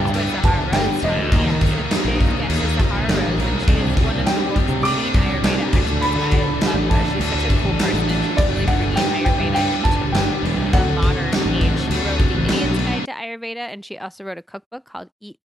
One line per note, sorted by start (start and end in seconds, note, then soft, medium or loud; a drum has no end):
0.00 0.13 G2 medium
0.00 0.27 G2 loud
0.00 0.13 D3 loud
0.00 0.13 G3 medium
0.00 0.14 B3 medium
0.00 0.14 D4 medium
0.00 0.14 E4 medium
0.00 0.14 G4 medium
0.00 0.14 B4 loud
0.00 1.30 B4 medium
0.00 0.14 D5 loud
0.00 1.28 E5 medium
0.00 0.46 G5 medium
0.00 1.30 G5 medium
0.00 1.27 D6 loud
0.14 0.42 G2 medium
0.14 0.42 D3 loud
0.14 0.43 G3 loud
0.14 0.43 B3 medium
0.14 0.43 D4 loud
0.14 0.43 E4 medium
0.14 0.44 G4 loud
0.14 0.44 B4 medium
0.14 0.44 D5 medium
0.14 crash medium
0.43 0.57 G1 medium
0.43 0.71 G2 loud
0.43 0.72 D3 medium
0.43 0.72 G3 loud
0.43 0.72 B3 loud
0.43 0.73 D4 medium
0.43 0.72 E4 loud
0.43 0.73 G4 loud
0.43 0.73 B4 loud
0.43 0.73 D5 loud
0.43 0.74 A5 loud
0.43 kick loud
0.43 crash medium
0.72 0.86 G1 medium
0.72 1.01 G2 loud
0.72 1.01 D3 loud
0.72 1.02 G3 medium
0.72 1.02 B3 loud
0.72 1.02 D4 medium
0.72 1.02 E4 medium
0.72 1.02 G4 medium
0.72 1.02 B4 medium
0.72 1.03 D5 medium
0.72 1.03 G5 loud
0.72 snare loud
0.72 crash medium
1.02 1.16 E1 medium
1.02 1.30 G2 medium
1.02 1.30 D3 medium
1.02 1.30 G3 medium
1.02 1.30 B3 loud
1.02 1.30 D4 loud
1.02 1.30 E4 medium
1.02 1.31 G4 loud
1.02 1.30 B4 medium
1.02 1.31 D5 medium
1.02 1.58 D#5 medium
1.02 crash medium
1.16 1.31 D2 medium
1.32 1.45 D#2 loud
1.32 1.60 D#3 loud
1.32 1.61 F3 medium
1.32 1.61 A#3 loud
1.32 1.61 D#4 loud
1.32 1.61 A#4 loud
1.32 3.66 A#4 medium
1.32 3.66 D#5 medium
1.32 3.66 F5 medium
1.32 3.66 D#6 medium
1.32 kick loud
1.32 crash medium
1.46 1.74 D#3 medium
1.46 snare soft
1.61 1.89 D#3 medium
1.61 1.89 F3 medium
1.61 1.89 A#3 medium
1.61 1.90 D#4 medium
1.61 1.90 A#4 medium
1.61 kick medium
1.61 crash medium
1.90 2.18 D#3 loud
1.90 2.19 F3 loud
1.90 2.19 A#3 loud
1.90 2.19 D#4 loud
1.90 2.20 A#4 loud
1.90 snare loud
1.90 crash medium
2.05 2.33 A#1 loud
2.19 2.47 D#3 medium
2.19 2.48 F3 medium
2.19 2.48 A#3 medium
2.19 2.49 D#4 medium
2.19 2.49 A#4 medium
2.19 kick medium
2.19 crash medium
2.48 2.62 D#2 loud
2.48 2.77 D#3 medium
2.48 2.77 F3 medium
2.48 2.78 A#3 medium
2.48 2.78 D#4 loud
2.48 2.78 A#4 medium
2.48 crash medium
2.63 2.77 D#2 medium
2.78 3.06 D#3 medium
2.78 3.07 F3 medium
2.78 3.07 A#3 medium
2.78 3.07 D#4 loud
2.78 3.07 A#4 loud
2.78 kick medium
2.78 crash medium
2.93 3.07 A#1 medium
3.07 3.22 G1 medium
3.07 3.35 D#3 medium
3.07 3.35 F3 medium
3.07 3.36 A#3 medium
3.07 3.36 D#4 medium
3.07 3.37 A#4 loud
3.07 snare loud
3.07 crash medium
3.23 3.37 A1 medium
3.36 3.51 A#1 medium
3.36 3.65 D#3 medium
3.36 3.65 F3 medium
3.36 3.65 A#3 medium
3.36 3.65 D#4 loud
3.36 3.65 A#4 loud
3.36 crash medium
3.52 3.65 C2 medium
3.66 3.95 C2 loud
3.66 3.95 C3 medium
3.66 3.96 G3 medium
3.66 3.96 C4 medium
3.66 3.97 D4 medium
3.66 3.96 G4 loud
3.66 5.71 C5 medium
3.66 8.34 D5 medium
3.66 5.71 G5 medium
3.66 8.34 D6 medium
3.66 kick loud
3.66 crash medium
3.96 4.24 C2 medium
3.96 4.25 C3 medium
3.96 4.25 G3 medium
3.96 4.25 C4 medium
3.96 4.27 D4 medium
3.96 4.26 G4 medium
3.96 kick medium
3.96 crash medium
4.26 4.56 C3 medium
4.26 4.56 G3 loud
4.26 4.56 C4 loud
4.26 4.57 D4 loud
4.26 4.57 G4 loud
4.26 4.87 G5 medium
4.26 snare loud
4.26 crash medium
4.56 4.85 C3 medium
4.56 4.85 G3 medium
4.56 4.86 C4 medium
4.56 4.87 D4 medium
4.56 4.86 G4 loud
4.56 kick medium
4.56 crash medium
4.68 4.97 C3 loud
4.83 5.14 C3 medium
4.83 5.14 G3 loud
4.83 5.15 C4 medium
4.83 6.05 D6 loud
4.83 crash medium
4.87 5.15 D4 medium
4.87 5.15 G4 medium
5.14 5.28 C2 medium
5.14 5.42 C3 loud
5.14 5.43 G3 loud
5.14 5.43 C4 loud
5.14 5.44 D4 loud
5.14 5.44 G4 loud
5.14 kick loud
5.14 crash medium
5.42 5.57 C2 medium
5.42 5.71 C3 medium
5.42 5.71 G3 medium
5.42 5.72 C4 medium
5.42 5.73 D4 loud
5.42 5.72 G4 loud
5.42 snare loud
5.42 crash medium
5.73 5.86 D2 medium
5.73 6.01 D3 medium
5.73 6.04 E3 medium
5.73 6.02 A3 loud
5.73 6.05 D4 loud
5.73 6.03 E4 loud
5.73 6.02 A4 loud
5.73 8.36 A4 medium
5.73 10.69 E5 medium
5.73 kick loud
5.73 crash loud
5.86 6.14 D2 medium
6.01 6.32 D3 medium
6.01 6.33 E3 medium
6.01 6.32 A3 loud
6.01 6.34 D4 loud
6.01 6.33 E4 medium
6.01 6.33 A4 loud
6.01 6.93 B5 loud
6.01 crash medium
6.16 6.44 D3 medium
6.16 snare soft
6.31 6.60 D3 medium
6.31 6.63 E3 medium
6.31 6.60 A3 medium
6.31 6.63 D4 loud
6.31 6.61 E4 medium
6.31 6.61 A4 medium
6.31 kick medium
6.31 crash medium
6.61 6.90 D3 medium
6.61 6.91 E3 medium
6.61 6.91 A3 medium
6.61 6.92 D4 loud
6.61 6.91 E4 loud
6.61 6.91 A4 loud
6.61 snare loud
6.61 crash medium
6.74 7.02 A1 medium
6.90 7.19 D3 medium
6.90 7.19 E3 medium
6.90 7.20 A3 medium
6.90 7.21 D4 medium
6.90 7.20 E4 loud
6.90 7.20 A4 medium
6.90 8.04 A5 medium
6.90 kick medium
6.90 crash medium
7.19 7.33 D2 loud
7.19 7.48 D3 medium
7.19 7.49 E3 medium
7.19 7.48 A3 medium
7.19 7.51 D4 loud
7.19 7.49 E4 medium
7.19 7.49 A4 loud
7.19 crash medium
7.34 7.48 D2 medium
7.49 7.77 D3 loud
7.49 7.78 E3 medium
7.49 7.77 A3 loud
7.49 7.80 D4 loud
7.49 7.78 E4 loud
7.49 7.78 A4 loud
7.49 kick loud
7.49 crash medium
7.64 7.77 A1 medium
7.78 8.06 D3 medium
7.78 8.08 E3 medium
7.78 8.07 A3 medium
7.78 8.10 D4 medium
7.78 8.07 E4 medium
7.78 8.07 A4 loud
7.78 snare loud
7.78 crash medium
7.93 8.21 A1 medium
8.08 8.35 D3 medium
8.08 8.36 E3 medium
8.08 8.36 A3 medium
8.08 8.39 D4 loud
8.08 8.36 E4 medium
8.08 8.36 A4 loud
8.08 crash medium
8.36 8.65 G1 loud
8.36 8.64 G2 loud
8.36 8.65 D3 medium
8.36 8.65 G3 medium
8.36 8.66 B3 loud
8.36 8.67 D4 loud
8.36 8.67 E4 loud
8.36 8.66 G4 loud
8.36 10.70 B4 medium
8.36 8.67 B4 loud
8.36 8.67 D5 loud
8.36 10.70 G5 medium
8.36 13.05 D6 medium
8.36 kick loud
8.36 crash medium
8.66 8.95 G1 medium
8.66 8.95 G2 medium
8.66 8.96 D3 medium
8.66 8.96 G3 loud
8.66 8.96 B3 medium
8.66 8.97 D4 loud
8.66 8.96 E4 loud
8.66 8.96 G4 medium
8.66 8.97 B4 loud
8.66 8.97 F#5 medium
8.66 kick medium
8.66 crash medium
8.96 9.25 G2 medium
8.96 9.25 D3 loud
8.96 9.25 G3 loud
8.96 9.26 B3 loud
8.96 9.27 D4 loud
8.96 9.26 E4 loud
8.96 9.26 G4 medium
8.96 9.26 B4 loud
8.96 9.23 G5 loud
8.96 snare loud
8.96 crash medium
9.25 9.54 G2 medium
9.25 9.55 D3 medium
9.25 9.55 G3 medium
9.25 9.55 B3 medium
9.25 9.57 D4 medium
9.25 9.55 E4 medium
9.25 9.56 G4 medium
9.25 9.55 B4 loud
9.25 9.53 G5 loud
9.25 kick medium
9.25 crash medium
9.40 9.68 G2 loud
9.55 9.84 G2 medium
9.55 9.85 D3 loud
9.55 9.85 G3 medium
9.55 9.85 B3 loud
9.55 9.86 D4 medium
9.55 9.84 E4 medium
9.55 9.86 G4 loud
9.55 9.85 B4 medium
9.55 9.85 G5 loud
9.55 crash medium
9.84 9.98 G1 medium
9.84 10.13 G2 medium
9.84 10.13 D3 loud
9.84 10.14 G3 loud
9.84 10.14 B3 loud
9.84 10.15 D4 loud
9.84 10.14 E4 loud
9.84 10.15 G4 loud
9.84 10.14 B4 loud
9.84 10.11 A5 loud
9.84 kick medium
9.84 crash medium
10.12 10.27 G1 loud
10.12 10.42 G2 medium
10.12 10.42 D3 medium
10.12 10.43 G3 medium
10.12 10.44 B3 loud
10.12 10.44 D4 loud
10.12 10.42 E4 medium
10.12 10.44 G4 loud
10.12 10.43 B4 loud
10.12 10.74 G5 loud
10.12 snare loud
10.12 crash medium
10.43 10.56 E1 medium
10.43 10.71 G2 loud
10.43 10.71 D3 medium
10.43 10.71 G3 medium
10.43 10.72 B3 medium
10.43 10.74 D4 medium
10.43 10.71 E4 medium
10.43 10.72 G4 loud
10.43 10.71 B4 medium
10.43 crash medium
10.57 10.71 C2 loud
10.73 10.86 D2 loud
10.73 11.01 D3 loud
10.73 11.02 A3 loud
10.73 11.01 C4 loud
10.73 11.02 D4 loud
10.73 11.02 F#4 loud
10.73 11.02 A4 loud
10.73 13.06 C5 medium
10.73 12.46 F#5 loud
10.73 13.06 F#5 medium
10.73 13.06 A5 medium
10.73 kick loud
10.73 crash medium
10.86 11.14 D3 medium
11.02 11.30 D3 medium
11.02 11.31 A3 medium
11.02 11.31 C4 medium
11.02 11.31 D4 medium
11.02 11.32 F#4 medium
11.02 11.31 A4 medium
11.02 kick medium
11.02 crash medium
11.32 11.60 D3 medium
11.32 11.60 A3 loud
11.32 11.59 C4 loud
11.32 11.61 D4 medium
11.32 11.61 F#4 medium
11.32 11.60 A4 loud
11.32 snare loud
11.32 crash medium
11.45 11.73 A1 medium
11.60 11.90 D3 medium
11.60 11.90 A3 medium
11.60 11.88 C4 loud
11.60 11.90 D4 medium
11.60 11.91 F#4 medium
11.60 11.89 A4 medium
11.60 kick medium
11.60 crash medium
11.90 12.04 D2 loud
11.90 12.19 D3 medium
11.90 12.20 A3 medium
11.90 12.19 C4 medium
11.90 12.20 D4 loud
11.90 12.20 F#4 loud
11.90 12.19 A4 medium
11.90 crash medium
12.04 12.19 D2 medium
12.20 12.48 D3 medium
12.20 12.48 A3 loud
12.20 12.48 C4 medium
12.20 12.49 D4 loud
12.20 12.50 F#4 loud
12.20 12.49 A4 loud
12.20 kick medium
12.20 crash medium
12.34 12.48 A1 medium
12.48 12.78 D3 medium
12.48 12.78 A3 medium
12.48 12.78 C4 medium
12.48 12.79 D4 loud
12.48 12.79 F#4 medium
12.48 12.79 A4 medium
12.48 snare loud
12.48 crash medium
12.63 12.91 B1 medium
12.79 13.06 D3 medium
12.79 13.06 A3 medium
12.79 13.06 C4 medium
12.79 13.06 D4 loud
12.79 13.06 F#4 medium
12.79 13.06 A4 medium
12.79 crash medium